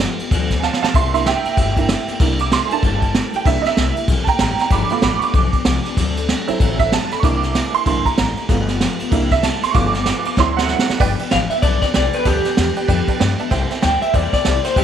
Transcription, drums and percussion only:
0.19 ride
0.31 kick, ride
0.51 kick, snare, ride
0.63 snare
0.74 snare
0.84 snare
0.94 kick, ride
1.14 snare, ride
1.26 snare, ride
1.45 ride
1.57 kick, ride
1.77 kick, ride
1.89 snare, ride
2.08 snare, ride
2.20 kick, snare, ride
2.39 ride
2.52 snare, ride
2.71 ride
2.83 kick, ride
3.02 kick, ride
3.15 snare, ride
3.33 snare, ride
3.46 kick, snare, ride
3.65 snare, ride
3.77 snare, ride
3.96 ride
4.08 kick, ride
4.27 kick, ride
4.39 snare, ride
4.59 snare, ride
4.70 kick, snare, ride
4.90 ride
5.02 snare, ride
5.22 ride
5.34 kick, ride
5.53 kick, ride
5.65 snare, ride
5.85 snare, ride
5.97 kick, snare, ride
6.17 snare, ride
6.29 snare, ride
6.48 ride
6.60 kick, ride
6.79 kick, ride
6.92 snare, ride
7.11 snare, ride
7.23 kick, snare, ride
7.43 snare, ride
7.55 snare, ride
7.74 ride
7.86 kick, ride
8.05 kick, ride
8.18 snare, ride
8.37 ride
8.49 kick, snare, ride
8.68 snare, ride
8.81 snare, ride
9.00 ride
9.12 kick, ride
9.31 kick, snare, ride
9.43 snare, ride
9.63 snare, ride
9.75 kick, snare, ride
9.94 snare, ride
10.06 snare, ride
10.25 ride
10.37 kick, snare
10.58 snare
10.69 snare
10.79 snare
10.90 snare
11.00 kick, crash
11.19 ride
11.31 snare, ride
11.50 ride
11.62 kick, ride
11.82 kick, snare, ride
11.94 snare, ride
12.13 ride
12.25 kick, snare, ride
12.45 snare, ride
12.57 snare, ride
12.76 ride
12.89 kick, ride
13.08 kick, ride
13.20 snare, ride
13.39 ride
13.51 kick, snare, ride
13.71 snare, ride
13.82 snare, ride
14.02 ride
14.14 kick, ride
14.33 kick, snare, ride
14.45 snare, ride
14.64 snare, ride
14.76 kick, snare, ride

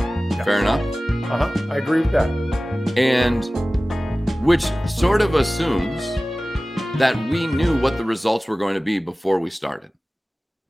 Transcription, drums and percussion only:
0.30 snare, closed hi-hat
0.61 closed hi-hat
0.92 closed hi-hat
1.09 kick
1.23 closed hi-hat
1.40 kick, snare
1.55 snare, closed hi-hat
1.87 closed hi-hat
2.05 kick
2.19 kick, closed hi-hat
2.53 kick, closed hi-hat
2.86 snare, closed hi-hat
3.20 closed hi-hat
3.55 closed hi-hat
3.74 kick
3.90 closed hi-hat
4.27 snare, closed hi-hat
4.64 snare
4.84 floor tom
5.02 kick, crash
5.40 kick, crash
5.61 crash
5.78 kick, crash
5.99 crash
6.17 kick, crash
6.38 crash
6.55 kick, crash
6.77 snare
6.94 high tom
7.14 mid tom
7.32 mid tom
7.53 floor tom
7.63 kick, snare, crash

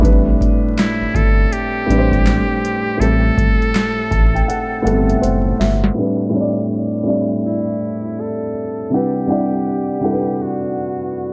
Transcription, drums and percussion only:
0.03 kick, closed hi-hat
0.41 kick, closed hi-hat
0.78 snare, clap, closed hi-hat
1.15 kick, closed hi-hat
1.53 closed hi-hat
1.90 closed hi-hat
2.12 kick, snare, closed hi-hat
2.26 snare, clap, closed hi-hat
2.65 closed hi-hat
3.02 closed hi-hat
3.38 kick, closed hi-hat
3.62 closed hi-hat
3.75 snare, clap, closed hi-hat
4.11 kick, closed hi-hat
4.36 closed hi-hat
4.50 closed hi-hat
4.87 closed hi-hat
5.10 closed hi-hat
5.23 closed hi-hat
5.61 snare, open hi-hat
5.84 snare, closed hi-hat

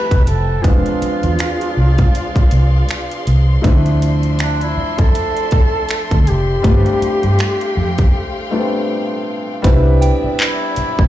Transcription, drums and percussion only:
0.11 kick, closed hi-hat
0.27 closed hi-hat
0.64 kick, closed hi-hat
0.86 closed hi-hat
1.02 closed hi-hat
1.23 closed hi-hat
1.39 finger snap, closed hi-hat
1.61 closed hi-hat
1.98 kick, closed hi-hat
2.15 closed hi-hat
2.36 kick, closed hi-hat
2.51 closed hi-hat
2.89 finger snap, closed hi-hat
3.11 closed hi-hat
3.27 closed hi-hat
3.64 kick, closed hi-hat
3.86 closed hi-hat
4.02 closed hi-hat
4.23 closed hi-hat
4.39 finger snap, closed hi-hat
4.61 closed hi-hat
4.98 kick, closed hi-hat
5.15 closed hi-hat
5.37 closed hi-hat
5.51 kick, closed hi-hat
5.89 finger snap, closed hi-hat
6.11 kick, closed hi-hat
6.27 closed hi-hat
6.64 kick, closed hi-hat
6.86 closed hi-hat
7.02 closed hi-hat
7.23 closed hi-hat
7.39 finger snap, closed hi-hat
7.61 closed hi-hat
7.98 kick, closed hi-hat
9.64 kick, closed hi-hat
10.02 closed hi-hat
10.39 clap, closed hi-hat
10.76 closed hi-hat
10.99 kick

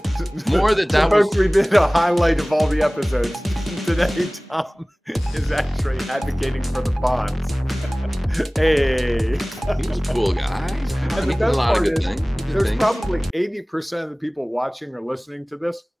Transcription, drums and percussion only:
0.04 kick, snare, closed hi-hat
0.15 low woodblock
0.26 closed hi-hat
0.47 kick, snare, closed hi-hat
0.68 open hi-hat
0.90 kick, snare, closed hi-hat
1.01 closed hi-hat
1.11 closed hi-hat, low woodblock
1.32 kick, snare, closed hi-hat
1.53 open hi-hat
1.64 closed hi-hat
1.75 kick, snare, closed hi-hat
1.86 low woodblock
1.96 snare, closed hi-hat
2.17 kick, snare, closed hi-hat
2.39 snare, open hi-hat
2.60 kick, snare, closed hi-hat
2.71 closed hi-hat
2.81 snare, closed hi-hat, low woodblock
3.02 kick, snare, closed hi-hat
3.24 snare, open hi-hat
3.35 closed hi-hat, low woodblock
3.45 kick, snare, closed hi-hat
3.56 snare, low woodblock
3.66 snare, closed hi-hat
3.77 snare
3.88 kick, snare, closed hi-hat
3.98 snare
4.09 snare, open hi-hat
4.20 snare
5.15 kick, closed hi-hat, crash
5.26 low woodblock
5.37 kick, closed hi-hat
5.58 closed hi-hat
5.79 kick, open hi-hat
6.00 snare, clap, closed hi-hat
6.11 closed hi-hat
6.22 closed hi-hat, low woodblock
6.43 closed hi-hat
6.64 open hi-hat
6.75 closed hi-hat, low woodblock
6.85 kick, closed hi-hat
6.96 low woodblock
7.07 closed hi-hat
7.28 closed hi-hat
7.49 open hi-hat
7.71 snare, clap, closed hi-hat
7.81 closed hi-hat
7.92 closed hi-hat, low woodblock
8.13 closed hi-hat
8.24 kick
8.34 open hi-hat
8.45 closed hi-hat
8.56 kick, closed hi-hat
8.67 low woodblock
8.77 kick, closed hi-hat
8.98 closed hi-hat
9.19 kick, open hi-hat
9.41 snare, clap, closed hi-hat
9.52 closed hi-hat
9.62 closed hi-hat, low woodblock
9.83 closed hi-hat
10.05 open hi-hat
10.15 closed hi-hat, low woodblock
10.26 kick, closed hi-hat
10.37 low woodblock
10.47 closed hi-hat
10.68 closed hi-hat
10.90 open hi-hat
11.11 snare, clap, closed hi-hat
11.22 closed hi-hat
11.32 closed hi-hat, low woodblock
11.54 closed hi-hat
11.64 kick
11.75 open hi-hat
11.86 closed hi-hat
11.96 kick, closed hi-hat
12.07 low woodblock
12.17 kick, closed hi-hat
12.39 closed hi-hat
12.60 kick, open hi-hat
12.81 snare, clap, closed hi-hat
12.92 closed hi-hat
13.03 closed hi-hat, low woodblock
13.24 closed hi-hat

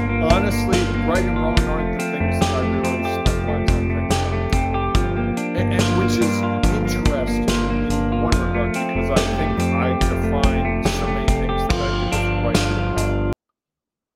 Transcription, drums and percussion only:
0.30 kick, closed hi-hat
0.73 snare, closed hi-hat
1.15 closed hi-hat
1.57 kick, closed hi-hat
2.00 closed hi-hat
2.42 snare, closed hi-hat
2.84 closed hi-hat
3.26 kick, closed hi-hat
3.68 kick, closed hi-hat
4.10 snare, closed hi-hat
4.52 kick, closed hi-hat
4.95 kick, closed hi-hat
5.37 closed hi-hat
5.79 snare, closed hi-hat
6.22 closed hi-hat
6.63 kick, closed hi-hat
7.05 kick, closed hi-hat
7.48 snare, closed hi-hat
7.90 closed hi-hat
8.32 kick, closed hi-hat
8.74 closed hi-hat
9.16 snare, closed hi-hat
9.59 closed hi-hat
10.01 kick, closed hi-hat
10.43 kick, closed hi-hat
10.86 snare, closed hi-hat
11.28 kick, closed hi-hat
11.70 kick, crash
12.12 closed hi-hat
12.55 snare, closed hi-hat, tambourine
12.98 closed hi-hat

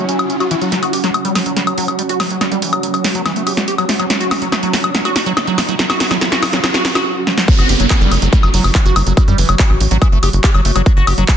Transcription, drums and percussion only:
0.09 closed hi-hat
0.19 closed hi-hat, high woodblock
0.30 closed hi-hat
0.40 closed hi-hat, high woodblock
0.51 closed hi-hat
0.62 closed hi-hat
0.72 snare, closed hi-hat
0.83 closed hi-hat, high woodblock
0.93 open hi-hat
1.04 snare, closed hi-hat
1.14 closed hi-hat, high woodblock
1.25 closed hi-hat
1.35 snare, open hi-hat, high woodblock
1.46 closed hi-hat
1.57 snare, closed hi-hat
1.67 closed hi-hat, high woodblock
1.78 open hi-hat
1.88 closed hi-hat, high woodblock
1.99 closed hi-hat
2.09 closed hi-hat
2.20 snare, open hi-hat, high woodblock
2.30 closed hi-hat
2.41 snare, closed hi-hat, high woodblock
2.52 closed hi-hat
2.62 open hi-hat
2.73 closed hi-hat, high woodblock
2.83 closed hi-hat
2.94 closed hi-hat, high woodblock
3.04 snare, open hi-hat
3.15 closed hi-hat
3.26 snare, closed hi-hat, high woodblock
3.36 closed hi-hat
3.47 open hi-hat, high woodblock
3.57 snare, closed hi-hat
3.68 closed hi-hat
3.78 closed hi-hat, high woodblock
3.89 snare, open hi-hat
4.00 closed hi-hat, high woodblock
4.10 snare, closed hi-hat
4.21 closed hi-hat
4.31 snare, open hi-hat, high woodblock
4.42 closed hi-hat
4.52 snare, closed hi-hat, high woodblock
4.63 closed hi-hat
4.73 snare, open hi-hat
4.84 closed hi-hat, high woodblock
4.95 snare, closed hi-hat
5.05 closed hi-hat, high woodblock
5.16 snare, open hi-hat
5.26 closed hi-hat
5.37 snare, closed hi-hat, high woodblock
5.47 closed hi-hat
5.58 snare, open hi-hat, high woodblock
5.69 closed hi-hat
5.79 snare, closed hi-hat
5.90 snare, closed hi-hat, high woodblock
6.00 snare, open hi-hat
6.11 snare, closed hi-hat, high woodblock
6.21 snare, closed hi-hat
6.32 snare, closed hi-hat
6.43 snare, open hi-hat, high woodblock
6.53 snare, closed hi-hat
6.64 snare, closed hi-hat, high woodblock
6.74 snare, closed hi-hat
6.85 snare, open hi-hat
6.95 snare, closed hi-hat, high woodblock
7.27 snare
7.38 snare
7.48 kick, closed hi-hat
7.59 high woodblock
7.69 open hi-hat
7.80 closed hi-hat
7.90 kick, clap, closed hi-hat, high woodblock
8.12 open hi-hat, high woodblock
8.22 closed hi-hat
8.33 kick, closed hi-hat
8.43 high woodblock
8.54 open hi-hat
8.64 open hi-hat, high woodblock
8.75 kick, clap, closed hi-hat
8.96 open hi-hat, high woodblock
9.07 closed hi-hat
9.17 kick, closed hi-hat, high woodblock
9.38 open hi-hat
9.49 closed hi-hat, high woodblock
9.59 kick, clap, closed hi-hat
9.70 high woodblock
9.81 open hi-hat
9.91 closed hi-hat
10.02 kick, closed hi-hat, high woodblock
10.23 open hi-hat, high woodblock
10.33 closed hi-hat
10.44 kick, clap, closed hi-hat
10.54 high woodblock
10.65 open hi-hat
10.76 closed hi-hat, high woodblock
10.86 kick, closed hi-hat
11.07 open hi-hat, high woodblock
11.18 closed hi-hat
11.28 kick, clap, closed hi-hat, high woodblock

